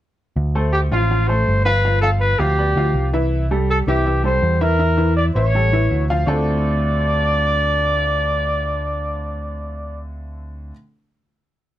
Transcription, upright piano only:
0.55 A3 A4 C5
0.92 F3 F4 F5
1.11 F3 F4 F5
1.29 A3 A4 C5
1.65 F3 F4 F5
1.85 F3 F4 F5
2.03 F3 F4 F5
2.40 F3 F4 F5
2.59 B3 B4 D5
2.77 F3 F4 F5
3.13 E3 E4 E5
3.51 G3 G4 A4
3.87 E3 E4 E5
4.06 E3 E4 E5
4.24 G3 G4 A4
4.61 E3 E4 E5
4.79 E3 E4 E5
4.97 E3 E4 E5
5.36 E3 E4 E5
5.55 G3 G4 A4
5.73 E3 E4 E5
6.10 F3 F4 F5
6.27 D3 A3 C4 D4 F4 A4

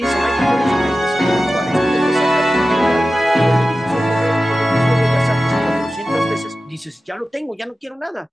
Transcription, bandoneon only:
Already playing: F4 G#4 C#5
1.47 D5
1.74 F#4 C#5
2.02 D5
2.14 B4 E5
2.57 D5
2.70 E4 G#4 C#5
3.03 C#5
3.10 E4 G#4 B4
3.66 B4
3.91 C#4 E4 A4
6.08 C#5

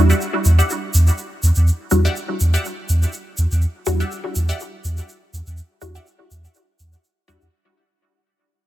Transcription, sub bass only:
Already playing: E2
0.45 E2
0.94 E2
1.43 E2
1.56 E2
1.91 E2
2.40 E2
2.89 E2
3.38 E2
3.51 E2
3.87 E2
4.35 E2
4.84 E2
5.33 E2
5.46 E2
5.82 E2
6.30 E2
6.79 E2
7.28 E2
7.42 E2

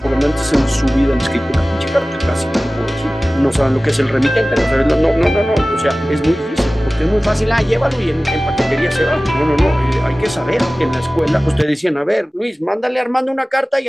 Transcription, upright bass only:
Already playing: A1
0.54 A1
1.22 E2
1.54 E2
2.22 E2
2.56 A1
3.22 E2
3.55 A1
4.56 A1
5.23 E2
5.57 E2
6.25 E2
6.58 A1
7.25 F#1
7.58 E1
8.58 E1
9.25 B1
9.59 B1
10.26 B1
10.58 E1
11.26 C#2

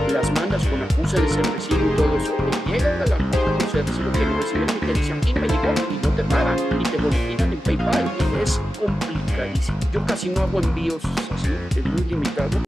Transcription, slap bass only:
0.23 G1
0.50 G1
0.63 G2
1.03 G1
1.31 G1
1.71 F1
1.98 F1
2.39 F1
2.66 F1
2.79 F2
3.19 C2
3.46 G#1
3.74 G1
3.87 A#1
4.01 C2
4.14 D2
4.55 D2
4.82 D2
4.95 D3
5.36 D2
5.63 D2
6.04 G1
6.31 A#1
6.71 A#1
6.98 A#1
7.12 A#2
7.39 F2
7.66 C#2
7.79 A#1
7.93 F2
8.20 G1
8.33 F1
8.47 G1
8.87 G1
9.15 G1
9.28 G2
9.68 G1
9.95 G1
10.36 F1
10.63 F1
11.04 F1
11.31 F1
11.44 F2
11.85 C2
12.12 G#1
12.39 G1
12.52 A#1

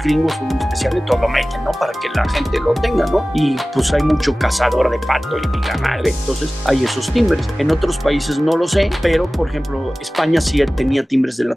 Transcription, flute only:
0.09 G5
0.30 G#5
1.12 C6
1.73 D6
1.94 D#6
2.76 D6
3.38 F5
3.58 G5
4.41 B5
5.02 C6
5.23 D#6

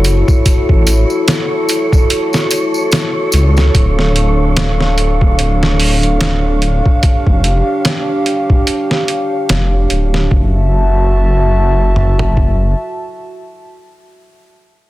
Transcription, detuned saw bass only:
Already playing: F#1
0.69 A1
3.33 C#2
3.75 D1
7.27 F1
9.50 F1
9.91 D1
10.31 F#1

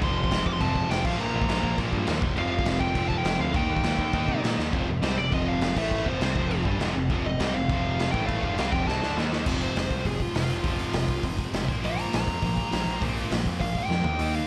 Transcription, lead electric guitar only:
0.04 C6
0.18 C6
0.47 D6
0.53 C6
0.61 A5
0.91 G5
1.06 F5
1.21 A#5
2.39 F5
2.50 F5
2.80 G5
3.08 A5
3.17 G5
3.40 F5
3.56 G5
5.04 C5
5.18 D5
5.34 D#5
5.48 F5
5.78 E5
6.08 C5
7.27 D#5
7.54 F5
8.11 G5
8.26 F5
8.42 F5
8.55 F5
8.72 G5
8.87 A5
9.64 C5
10.06 G#4
10.22 F4
10.36 F4
11.85 F5
12.00 A#5
12.16 A#5
13.61 F5
13.79 G5
14.35 F5

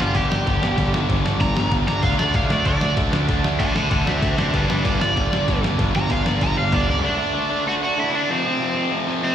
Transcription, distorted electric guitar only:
Already playing: D4
0.00 G2 D3 G3
0.14 G2 D3 G3
0.30 G2 D3 G3
0.47 G2 D3 G3
0.62 G2 D3 G3
0.78 G2 D3 G3
0.93 G2 D3 G3
1.09 G2 D3 G3
1.25 G2 D3 G3
1.40 G2 D3 G3
1.56 G2 D3 G3
1.72 G2 D3 G3
1.87 G2 D3 G3
2.03 D3 A3 D4
2.18 D3 A3 D4
2.34 D3 A3 D4
2.50 D3 A3 D4
2.66 D3 A3 D4
2.81 D3 A3 D4
2.97 D3 A3 D4
3.12 D3 A3 D4
3.28 D3 A3 D4
3.44 D3 A3 D4
3.59 D3 A3 D4
3.74 D3 A3 D4
3.90 D3 A3 D4
4.05 D3 A3 D4
4.21 D3 A3 D4
4.37 D3 A3 D4
4.52 G2 D3 G3
4.68 G2 D3 G3
4.84 G2 D3 G3
4.99 G2 D3 G3
5.16 G2 D3 G3
5.31 G2 D3 G3
5.47 G2 D3 G3
5.62 G2 D3 G3
5.78 G2 D3 G3
5.94 G2 D3 G3
6.09 G2 D3 G3
6.25 G2 D3 G3
6.41 G2 D3 G3
6.56 G2 D3 G3
6.72 G2 D3 G3
6.88 G2 D3 G3
7.03 D3 A3 D4
7.19 D3 A3 D4
7.34 D3 A3 D4
7.50 D3 A3 D4
7.66 D3 A3 D4
7.82 D3 A3 D4
7.98 D3 A3 D4
8.13 D3 A3 D4
8.29 F2 C3 F3
8.45 F2 C3 F3
8.60 F2 C3 F3
8.76 F2 C3 F3
8.90 F2 C3 F3
9.07 F2 C3 F3
9.23 F2 C3 F3

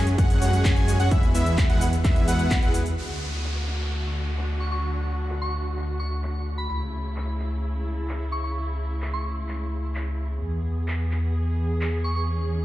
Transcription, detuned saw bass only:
Already playing: F#2
0.18 F#2
0.42 F#2
0.65 F#2
1.00 F#2
1.11 E2
1.35 E2
1.70 E2
2.05 E2
2.28 E2
2.63 E2
2.98 D2
6.70 C#2
10.42 E2

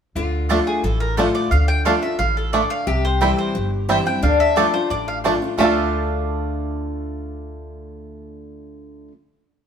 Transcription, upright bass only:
0.15 D2
0.84 A1
1.51 D2
2.19 A1
2.87 C2
3.55 G1
4.23 D2
4.90 A1
5.58 D2

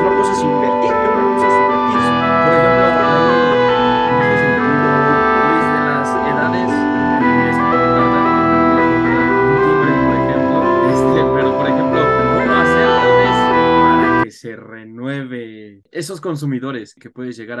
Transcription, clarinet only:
Already playing: G4
0.35 B4
0.90 A4
1.16 G4
1.95 B4
4.58 A4
6.68 D4
7.20 E4
9.29 G4
9.83 E4
10.34 E4
10.60 F4
10.88 G4
11.92 A4
12.40 C5
12.46 B4
13.52 E4

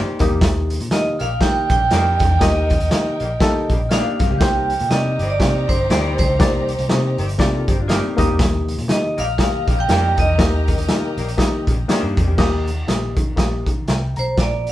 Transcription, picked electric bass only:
0.21 D#2
0.31 E2
0.41 D#2
0.81 A#2
0.91 D#3
1.21 A#1
1.41 D#3
1.70 A#1
1.92 F2
2.20 E2
2.41 D#2
2.80 D#2
2.91 D#3
3.21 A#1
3.41 D#3
3.70 A#1
4.20 G2
4.31 C#2
4.41 C2
4.81 A#2
4.91 C3
5.19 G1
5.40 C3
5.69 G1
5.90 D2
6.19 C#2
6.40 C2
6.79 C2
6.89 C3
7.18 G1
7.39 C3
7.68 G1
8.18 D#2
8.28 E2
8.39 D#2
8.78 A#2
8.89 D#3
9.18 A#1
9.38 D#3
9.68 A#1
9.89 F2
10.18 E2
10.39 D#2
10.78 D#2
10.88 D#3
11.17 A#1
11.38 D#3
11.68 A#1
12.03 G2
12.17 F2
12.28 E2
12.38 D#2
12.88 A#1
13.17 D#3
13.37 A#1
13.67 D#3
13.88 C2
14.17 B1
14.38 A#1

